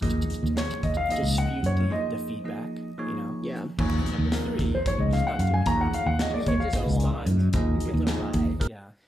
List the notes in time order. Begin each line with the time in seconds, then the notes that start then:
0.01 D#2 F3 A#3 D#4 G#4 D#5, kick, closed hi-hat
0.30 muted fretless electric bass stroke, closed hi-hat
0.43 D#2
0.55 F3 A#3 D#4 G#4 C5 C#5, snare, closed hi-hat
0.69 muted fretless electric bass stroke
0.83 D#2 D#5, kick, closed hi-hat
0.97 F5
1.09 F3 A#3 D#4 G#4 D#5, muted fretless electric bass stroke, closed hi-hat
1.22 C#2
1.37 F#5, closed hi-hat
1.63 F#2 C#5, closed hi-hat
1.90 F3 A#3 D#4 G#4 C5 D#5
2.44 F3 A#3 D#4 G#4 D#5
2.98 F3 A#3 D#4 G#4 C#5
3.78 D#2 F3 A#3 D#4 G#4 C#5, kick, crash
4.05 muted fretless electric bass stroke, closed hi-hat
4.18 D#2
4.32 F3 A#3 D#4 G#4 A#4, snare, closed hi-hat
4.46 muted fretless electric bass stroke
4.59 D#2, kick, snare, closed hi-hat
4.75 C5
4.86 F3 A#3 D#4 G#4 C#5, muted fretless electric bass stroke, kick, closed hi-hat
4.98 C#2 D#5
5.13 F5, snare, closed hi-hat
5.27 F#5
5.39 F#2 F5, closed hi-hat
5.54 G#5
5.66 D#2 F3 A#3 D#4 G#4 C#5 A#5, kick, closed hi-hat
5.81 F#5
5.93 F5, muted fretless electric bass stroke, closed hi-hat
6.06 D#2 F#5
6.19 F3 A#3 D#4 G#4 C#5 D#5, snare, closed hi-hat
6.33 D5, muted fretless electric bass stroke
6.46 D#2 C#5, kick, closed hi-hat
6.60 F5
6.73 F3 A#3 D#4 G#4 D#5, muted fretless electric bass stroke, kick, snare, closed hi-hat
6.86 C#2
7.00 closed hi-hat
7.26 F#2, closed hi-hat
7.53 D#2 F3 A#3 D#4 G#4 D#5, kick, closed hi-hat
7.80 muted fretless electric bass stroke, closed hi-hat
7.94 D#2
8.07 F3 A#3 D#4 G#4 D#5, snare, closed hi-hat
8.21 muted fretless electric bass stroke
8.33 D#2, kick, closed hi-hat
8.60 F3 A#3 D#4 G#4 A#4, muted fretless electric bass stroke, kick, snare, closed hi-hat